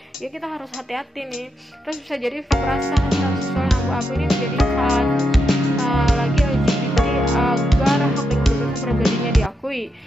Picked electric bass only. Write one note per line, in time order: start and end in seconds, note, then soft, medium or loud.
2.52 2.74 F#1 medium
2.97 3.08 F#1 medium
3.11 3.34 F#2 medium
3.56 3.67 F2 medium
3.71 3.93 F#2 loud
4.15 4.26 D#2 medium
4.60 5.04 C#2 medium
5.34 5.45 C#2 medium
5.49 5.71 C#3 medium
5.94 6.05 C#2 medium
6.08 6.31 C#3 loud
6.53 6.64 C#2 medium
6.98 7.42 C#2 medium
7.72 7.83 C#2 loud
7.87 8.09 C#3 medium
8.31 8.42 C#2 medium
8.46 8.68 C#3 loud
8.91 9.02 C#2 medium
9.35 9.46 C#2 medium